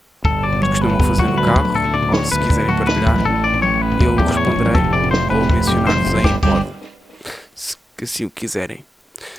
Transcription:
0.25 fingered electric bass G1, clean electric guitar G2 A4, kick, floor tom
0.43 clean electric guitar F#4 D5
0.52 floor tom
0.62 clean electric guitar C#5, mid tom
0.80 clean electric guitar G3 A4 B4
0.90 floor tom
0.99 fingered electric bass G1, clean electric guitar B3, kick, floor tom
1.18 fingered electric bass D2, clean electric guitar F#4, kick, floor tom, mid tom
1.28 floor tom
1.37 clean electric guitar D3 A4 B4
1.47 floor tom, mid tom
1.56 fingered electric bass D2, clean electric guitar D3, kick, floor tom
1.65 mid tom
1.74 clean electric guitar D4 A4, floor tom
1.84 clean electric guitar E4, floor tom
1.94 clean electric guitar D5, floor tom
2.03 floor tom
2.12 clean electric guitar F#3 G4 C#5, snare, mid tom
2.23 clean electric guitar A4
2.32 fingered electric bass D2, clean electric guitar B3 B4
2.41 floor tom
2.49 fingered electric bass D2, clean electric guitar D4, kick, floor tom
2.59 clean electric guitar E4
2.68 clean electric guitar A2 F#4 A4, floor tom, mid tom
2.78 floor tom
2.87 clean electric guitar E4 B4, snare
2.97 floor tom, mid tom
3.06 fingered electric bass A1, clean electric guitar A2, kick, floor tom
3.16 mid tom
3.25 fingered electric bass A1, clean electric guitar D4 A4, floor tom
3.35 clean electric guitar E4
3.44 clean electric guitar D5
3.54 floor tom
3.62 clean electric guitar A3 G4 C#5, mid tom
3.82 clean electric guitar C#4 B4
3.92 floor tom
4.00 fingered electric bass A1, clean electric guitar E4, kick, floor tom
4.18 fingered electric bass E2, clean electric guitar E3 G4 A4, kick, floor tom, mid tom
4.28 floor tom
4.37 clean electric guitar E4 C#5
4.47 floor tom, mid tom
4.56 fingered electric bass A1, clean electric guitar A2, floor tom
4.66 mid tom
4.75 fingered electric bass F1, clean electric guitar F3 A3 C4 E4 G4 A4, kick, floor tom
4.84 floor tom
4.93 clean electric guitar E4 D5, floor tom
5.04 floor tom
5.11 clean electric guitar C5, snare, mid tom
5.30 fingered electric bass F1, clean electric guitar A3 G4 B4
5.40 floor tom
5.50 fingered electric bass F1, clean electric guitar C4, kick, floor tom
5.67 clean electric guitar E4 G4, floor tom, mid tom
5.78 floor tom
5.87 clean electric guitar E3 C5, snare
5.97 floor tom, mid tom
6.05 fingered electric bass F1, clean electric guitar F3, floor tom
6.15 mid tom
6.24 fingered electric bass G1, clean electric guitar G2 G3 D4 F#4 G4 B4, kick, snare
6.43 fingered electric bass G1, clean electric guitar G2 G3 D4 F#4 G4 B4, kick, crash

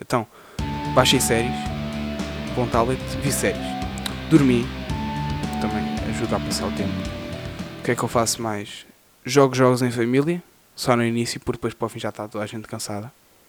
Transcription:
0.58 picked electric bass D2, distorted electric guitar D3 A3 D4, soft synth lead A5, kick, ride
0.72 snare
0.85 picked electric bass D2, distorted electric guitar A3 D4, ride
0.99 kick
1.11 picked electric bass D2, distorted electric guitar D3 A3 D4, soft synth lead F#5, snare, ride
1.38 distorted electric guitar A3 D4, ride
1.65 picked electric bass D2, distorted electric guitar D3 A3 D4, soft synth lead E5, kick, ride
1.92 picked electric bass D2, distorted electric guitar D4, ride
1.97 distorted electric guitar A3
2.19 picked electric bass D2, distorted electric guitar D3 A3 D4, snare, ride
2.46 picked electric bass B1, distorted electric guitar A3 D4, ride
2.50 soft synth lead D5
2.73 picked electric bass C2, distorted electric guitar C3 G3 C4, kick, ride
2.78 soft synth lead C5
2.87 snare
3.00 picked electric bass C2, distorted electric guitar G3 C4, ride
3.14 kick
3.27 picked electric bass C2, distorted electric guitar C3 G3, snare, ride
3.31 distorted electric guitar C4, soft synth lead E5
3.55 distorted electric guitar G3 C4, soft synth lead F#5, ride
3.82 picked electric bass C2, distorted electric guitar C3 G3 C4, soft synth lead G5, kick, ride
4.08 picked electric bass C2, distorted electric guitar G3 C4, ride
4.35 picked electric bass C2, distorted electric guitar C3 G3 C4, snare, ride
4.61 picked electric bass C2, distorted electric guitar G3 C4, ride
4.89 picked electric bass D2, distorted electric guitar D3 A3 D4, soft synth lead A5, kick, ride
5.16 picked electric bass D2, distorted electric guitar A3 D4, ride
5.30 kick
5.42 picked electric bass D2, distorted electric guitar D3 A3 D4, soft synth lead F#5, snare, ride
5.69 distorted electric guitar A3 D4, ride
5.96 picked electric bass D2, distorted electric guitar D3 A3 D4, soft synth lead E5, kick, ride
6.23 picked electric bass D2, distorted electric guitar A3 D4, ride
6.50 picked electric bass D2, distorted electric guitar D3 A3 D4, snare, ride
6.76 picked electric bass F#2, distorted electric guitar A3 D4, soft synth lead D5, ride
7.02 picked electric bass E1, distorted electric guitar E2 B2 E3, kick, ride
7.19 snare
7.31 picked electric bass E1, distorted electric guitar B2 E3, soft synth lead E5, ride
7.45 kick
7.58 picked electric bass E1, distorted electric guitar E2 B2 E3, snare, ride
7.62 soft synth lead D5
7.84 distorted electric guitar B2 E3, ride
8.12 picked electric bass E1, distorted electric guitar E2 B2 E3, kick, ride
8.40 picked electric bass E1, distorted electric guitar B2 E3, ride
8.66 picked electric bass E1, distorted electric guitar E2 B2, snare, ride
8.71 distorted electric guitar E3
8.92 picked electric bass E1, distorted electric guitar B2 E3, ride

